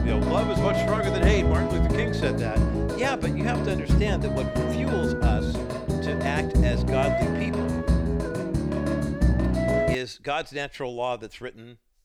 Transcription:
Already playing: B1 B2 D5
0.07 B3 D4 G#4 B4 E5, pandeiro, shaker
0.22 D4 G#4 B4 E5, pandeiro, tamborim, surdo
0.37 G#4 B4 E5, pandeiro, tamborim, shaker
0.56 B1 E3 B3 D4 G#4 B4 E5, pandeiro, shaker, surdo
0.74 G#4 B4 E5, pandeiro, tamborim, shaker
0.88 muted cavaquinho stroke, pandeiro, tamborim, shaker
1.03 B1 B3 D4 G#4 B4 E5, pandeiro, shaker, surdo
1.23 E2 B2, pandeiro, tamborim, shaker, surdo
1.34 tamborim
1.40 B3 D4 G#4 B4 E5, pandeiro, shaker
1.45 surdo
1.54 D4 G#4 B4 E5, pandeiro, shaker
1.70 E2 G#4 B4 E5, pandeiro, shaker, surdo
1.78 surdo
1.89 A1 A3 C#4 E4 G#4 D5, pandeiro, tamborim, shaker, surdo
2.08 pandeiro, shaker
2.22 C#4 E4 G#4 C5, pandeiro, tamborim, surdo
2.35 C#5, pandeiro, shaker, surdo
2.56 A1 E3, pandeiro, tamborim, shaker, surdo
2.74 C#4 E4 G#4, pandeiro, shaker
2.89 B4, pandeiro, tamborim, shaker, surdo
3.04 pandeiro, tamborim, shaker
3.22 D2 D3 A3 C#4 F#4 C#5, pandeiro, shaker, surdo
3.40 pandeiro, tamborim, shaker
3.54 A3 C#4 F#4, pandeiro, tamborim
3.70 pandeiro, shaker, surdo
3.88 C#2 A2 C#5, pandeiro, shaker, surdo
4.06 A3 C#4 F#4, pandeiro, tamborim, shaker
4.21 D#5, pandeiro
4.37 pandeiro, tamborim, shaker, surdo
4.55 D#2 D#3 A3 B3 F#4, pandeiro, tamborim, shaker, surdo
4.73 pandeiro, shaker
4.87 B4, pandeiro, tamborim
5.02 A3 B3 F#4, pandeiro, shaker, surdo
5.21 D#2 D#3, pandeiro, tamborim, shaker, surdo
5.40 pandeiro, shaker
5.53 A3 B3 F#4 C#5, pandeiro, tamborim, shaker, surdo
5.70 pandeiro, tamborim, shaker
5.88 E2 E3 D4 G4 B4 D#5, pandeiro, shaker, surdo
5.93 D5
6.07 pandeiro, tamborim, shaker
6.21 pandeiro, tamborim
6.36 D4 G4 B4, pandeiro, shaker, surdo
6.54 B1 B2, pandeiro, shaker, surdo
6.73 pandeiro, tamborim, shaker
6.87 D4 G4 B4 E5, pandeiro, shaker
7.03 pandeiro, tamborim, shaker, surdo
7.21 E2 E3 A3 C#4 G#4 D5, pandeiro, tamborim, shaker, surdo
7.39 pandeiro, shaker
7.53 A3 C#4 G#4 C#5, pandeiro, tamborim
7.68 pandeiro, shaker, surdo
7.87 E2 E3, pandeiro, tamborim, shaker, surdo
8.05 A3 C#4 G#4, pandeiro, shaker
8.20 C5, pandeiro, tamborim, shaker, surdo
8.26 B4
8.34 F#3 C#4 E4, pandeiro, tamborim, shaker
8.54 D2 D3 C#5, pandeiro, shaker, surdo
8.72 pandeiro, tamborim, shaker
8.86 F#3 C#4 E4, pandeiro, tamborim, shaker
9.02 pandeiro, shaker, surdo
9.21 B1 A2 D5, pandeiro, shaker, surdo
9.39 F#3 C#4 E4, pandeiro, tamborim, shaker
9.53 E5, pandeiro, shaker
9.68 B3 D4 G#4, pandeiro, tamborim, shaker, surdo
9.87 E2 E3, pandeiro, tamborim, shaker, surdo

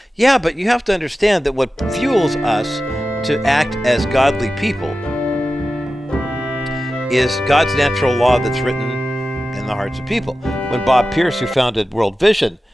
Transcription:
1.78 D3 A3 D4 F4 A4, frame drum
2.63 C5 E5
2.87 A2 A3 C4 E4, frame drum
3.18 frame drum
3.44 B4 D5, frame drum
3.69 A4 C5, frame drum
3.96 G2 D4 G4 B4, frame drum
4.78 F4 A4
5.02 D3 A3 D4 F4, frame drum
5.33 frame drum
5.59 frame drum
5.87 frame drum
6.09 C3 C4 E4 G4, frame drum
6.92 C5 E5
7.15 G2 B3 D4 G4 B4 D5
7.20 frame drum
7.48 frame drum
7.74 frame drum
8.00 frame drum
8.25 C3 E4 G4 C5, frame drum
9.36 frame drum
9.64 frame drum
9.91 frame drum
10.19 frame drum
10.43 G3 D4 G4 B4, frame drum
11.26 C5 E5
11.51 C4

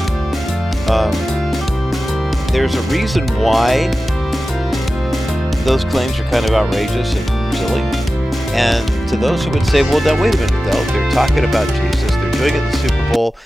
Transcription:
0.00 G4
0.08 D2 D3 A3 C4 D4 F4 A4 C5, kick, closed hi-hat
0.33 F4, snare, closed hi-hat
0.47 F2 A3 D4 F4 A4, closed hi-hat
0.73 D4, kick, snare, closed hi-hat
0.87 E2 A3 D4 F4 C5, kick, closed hi-hat
1.12 snare, closed hi-hat
1.20 F4
1.27 D2 A3 D4 E4 G4, closed hi-hat
1.32 F4
1.53 snare, closed hi-hat
1.61 G4
1.67 C2 C3 G3 C4 D#4 E4 B4 C5, kick, closed hi-hat
1.72 E4 C5
1.93 G4, snare, closed hi-hat
2.08 D2 G3 C4 E4 A#4, closed hi-hat
2.33 kick, snare, closed hi-hat
2.48 E2 G3 C4 D#4 G4, kick, closed hi-hat
2.53 E4
2.73 snare, closed hi-hat
2.88 C2 A4 C5, snare
3.02 mid tom
3.13 B1 C5 E5, floor tom
3.28 C2 C3 G3 C4 E4 A#4, kick, closed hi-hat
3.53 E4, snare, closed hi-hat
3.68 A#1 G3 C4 E4 C5, closed hi-hat
3.93 kick, snare, closed hi-hat
4.08 D2 G3 C4 E4 G4 C5, kick, closed hi-hat
4.33 snare, closed hi-hat
4.48 C2 G3 C4 E4 F4 A#4, closed hi-hat
4.73 B1 C4, snare, closed hi-hat
4.88 C2 C3 F3 A3 C4 D#4 F4 G#4 C5, kick, closed hi-hat
4.93 A4
5.13 snare, closed hi-hat
5.28 D#2 A3 D#4 F4 C5, closed hi-hat
5.53 kick, snare, closed hi-hat
5.67 F2 A3 D#4 F4 C5, kick, closed hi-hat
5.93 snare, closed hi-hat
6.08 C2 A4 D5, closed hi-hat
6.32 G4 A4 C5, snare, closed hi-hat
6.47 A#1 A#2 F3 A3 A#3 C4 D4 F4 G4 A#4, kick, closed hi-hat
6.52 D4 A4
6.72 F4, snare, closed hi-hat
6.87 A1 A3 D4 F4 C5, closed hi-hat
7.12 kick, snare, closed hi-hat
7.27 A#1 A3 D4 F4 G4 A#4, kick, closed hi-hat
7.52 F4, snare, closed hi-hat
7.67 C2 A3 C#4 F4 A#4, closed hi-hat
7.72 D4
7.92 B1 F4, snare, closed hi-hat
8.07 C2 C3 D#3 G3 C4 E4 G4 C5, kick, closed hi-hat
8.12 E3
8.32 snare, closed hi-hat
8.47 G1 G3 C4 E4 C5, closed hi-hat
8.72 kick, snare, closed hi-hat
8.87 D2 G3 C4 E4 C5, kick, snare
9.13 high tom
9.28 C2 G3 C4 E4 C5, mid tom
9.41 mid tom
9.53 E1, floor tom
9.61 floor tom
9.67 F1 A3 C4 F4 G4 A4, kick, crash
9.93 C4 F4 A4, snare, clap, ride bell
10.07 G1 C4 F4 G4, ride bell
10.33 F1, kick, snare, clap, ride bell
10.48 A1 C4 F4 G4 A4 D5, kick, ride bell
10.54 A4
10.72 snare, clap, ride bell
10.88 C2 C4 F4 G4 A4 C5, ride bell
10.93 A4
11.13 snare, clap, ride bell
11.28 D2 D3 A3 D4 F4 G#4 A4, kick, ride bell
11.34 A4
11.53 snare, clap, ride bell
11.68 C2 D4 F4 G4, ride bell
11.93 kick, snare, clap, ride bell
12.08 A1 D4 F4 A4, kick, ride bell
12.33 D2, snare, clap, ride bell
12.48 A#1 D4 F4 G#4, ride bell
12.54 A4
12.73 C#2, snare, clap, ride bell
12.87 D2 D3 A#3 D4 F4 G4 A#4, kick, ride bell
12.93 G4
13.12 A#4

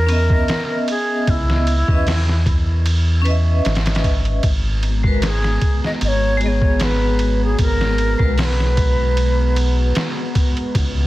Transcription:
Already playing: E2 A#4
0.07 B3 C#4, ride
0.12 D#5 E5
0.30 kick
0.48 snare, ride
0.88 G#4, ride
1.27 C#2 E4, kick, ride
1.50 snare
1.67 ride
1.87 E2 C#4 B4 D#5 E5, kick
2.07 snare, open hi-hat
2.29 snare
2.46 kick, ride
2.86 ride
3.22 C#4 B4, ride
3.28 D#5 E5
3.65 G#1, snare, ride
3.75 snare, ride
3.86 snare, ride
3.95 snare, ride
4.04 kick, ride
4.25 ride
4.43 G#1 G#3 B3 F#4 A#5, kick, ride
4.83 ride
5.03 G#3 F#4 A#4, kick
5.07 B4
5.22 G#4, snare, ride
5.44 snare
5.62 kick, ride
5.84 D#5, snare
6.01 G#1 D#5, ride
6.08 C#5
6.37 G#3 F#4, ride
6.43 B3 G#4 D#5
6.48 C#5
6.62 kick
6.80 B4, snare, ride
7.19 ride
7.45 G#4
7.59 G#1 A#4, kick, ride
7.81 snare
7.98 ride
8.19 B1 G#3 F#4 A#4, kick
8.23 B4
8.38 C#5, snare, open hi-hat
8.44 B4
8.60 snare
8.77 kick, ride
9.17 ride
9.56 ride
9.95 snare, ride
10.35 kick, ride
10.57 ride
10.74 C#2 C#3 B3 E4, kick, ride

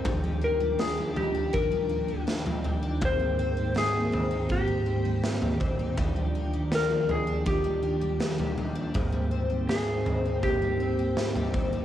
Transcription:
Already playing: G#2 D#3 G3 C4 D#4 G5
0.05 D#2 D#3 F3 D4, kick, floor tom
0.24 G3
0.41 A#3 A#4
0.60 G3
0.79 D4 G#4, snare
0.97 G3
1.16 A#3 G4, floor tom
1.35 D4
1.53 D#3 A#4, kick
1.71 G3
1.89 A#3
2.08 G3
2.27 D4, snare
2.45 G3, floor tom
2.64 A#3, floor tom
2.82 D4
3.01 G#2 A#3 C4 C5, kick, floor tom
3.19 G3
3.39 C4
3.57 G3
3.75 D#4 G#4, snare
4.12 C4, floor tom
4.31 D#4
4.49 G#2 G4, kick
4.67 G3
4.86 C4
5.05 G3
5.23 D#4, snare
5.42 G3, floor tom
5.60 C4, kick, floor tom
5.79 D#4
5.98 D#2 D#3 F3 D4, kick, floor tom
6.16 G3
6.35 A#3
6.53 G3
6.72 D4 A#4, snare
7.09 A#3 G#4, floor tom
7.27 D4
7.46 D#3 G4, kick, floor tom
7.64 G3
7.82 A#3
8.01 G3
8.20 D4, snare
8.38 G3, floor tom
8.57 A#3, floor tom
8.75 D4
8.94 G#2 A#3 C4 G5, kick, floor tom
9.12 G3
9.31 C4
9.50 G3
9.69 D#4 G#4, snare
10.06 C4, floor tom
10.25 D#4
10.43 G#2 G4, kick, floor tom
10.62 G3
10.80 C4
10.99 G3
11.17 D#4, snare
11.35 G3, floor tom
11.54 C4, kick, floor tom
11.73 D#4

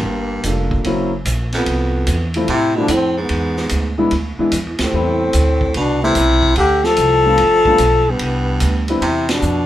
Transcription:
Already playing: G2 A#3
0.03 G1
0.43 F1 G3 A#3 D4 F4 A4, hi-hat pedal, ride
0.71 kick
0.84 F#1 F#3 A#3 C4 C#4 E4, ride
1.25 A#1, hi-hat pedal, ride
1.52 F2 B3, snare, ride
1.66 C2, ride
2.07 E2, hi-hat pedal, ride
2.34 F3 G3 A3 C4 E4, ride
2.48 A2 C3 E4, ride
2.75 B2 F3 G3 A3 C4 D4 E4
2.88 F2 A2, hi-hat pedal, ride
2.94 C4
3.17 G#2
3.22 B3
3.29 E2, ride
3.57 snare
3.69 D2, hi-hat pedal, ride
3.98 E3 G#3 B3 D4 E4
4.11 D2, ride
4.39 E3 G#3 B3 D4 E4, muted upright bass stroke
4.52 F2, hi-hat pedal, ride
4.66 E2
4.79 D2, snare, ride
4.83 A2 C4
4.93 E2 G3 A3 B3 C4 E4
5.33 D2, hi-hat pedal, ride
5.61 kick
5.74 C2 B2, ride
5.79 D4
6.03 C3 G3 A3 B3 C4 E4
6.15 B1, hi-hat pedal, ride
6.43 kick
6.56 D2 D3 G4, ride
6.84 F3 A4, snare
6.97 C2, hi-hat pedal, ride
7.25 G3 A3 B3 D4 F4
7.38 G1, ride
7.65 G3 A3 B3 D4 F4, kick
7.78 B1, hi-hat pedal, ride
8.09 G2 B3
8.19 C2, ride
8.60 D2, hi-hat pedal, ride
8.88 G3 B3 C4 D4 E4, ride
9.01 E2 C3 E4, ride
9.29 B2 D4, snare, ride
9.42 F2, hi-hat pedal

